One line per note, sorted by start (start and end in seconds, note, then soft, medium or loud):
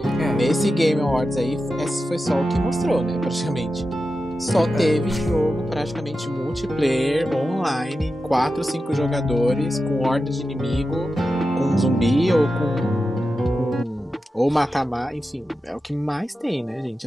0.03 2.22 C#3 medium
0.03 2.26 F3 medium
0.03 0.59 G#3 medium
0.03 2.23 C#4 medium
0.03 1.70 G#4 medium
0.60 2.26 G#3 medium
1.70 2.28 F4 medium
2.26 4.47 F2 medium
2.26 4.45 F3 medium
2.26 2.80 A3 medium
2.26 4.48 C4 medium
2.26 3.91 A4 medium
2.81 4.45 A3 medium
3.92 4.45 A4 medium
4.47 6.70 A#2 medium
4.47 6.67 F3 medium
4.47 5.02 G#3 medium
4.47 6.68 C#4 medium
4.47 6.14 G#4 medium
5.03 6.70 G#3 medium
6.14 6.70 F4 medium
6.69 8.92 D#3 medium
7.26 8.93 C4 medium
8.37 8.90 G4 medium
8.92 10.58 C#3 medium
9.48 11.15 G#3 medium
10.59 10.93 C#3 medium
10.93 11.15 D#3 medium
11.16 11.71 F2 medium
11.16 12.25 F3 medium
11.16 12.25 A3 medium
11.16 12.28 C4 medium
11.16 12.26 A4 medium
11.71 12.04 G2 medium
12.04 12.27 A2 medium
12.27 13.15 A#2 medium
12.27 13.36 F3 medium
12.27 13.36 A#3 medium
12.27 13.37 C#4 medium
12.27 13.40 F4 medium
12.82 13.15 G#2 medium
13.16 13.38 A#2 medium
13.38 13.84 B2 medium
13.72 13.84 C#4 medium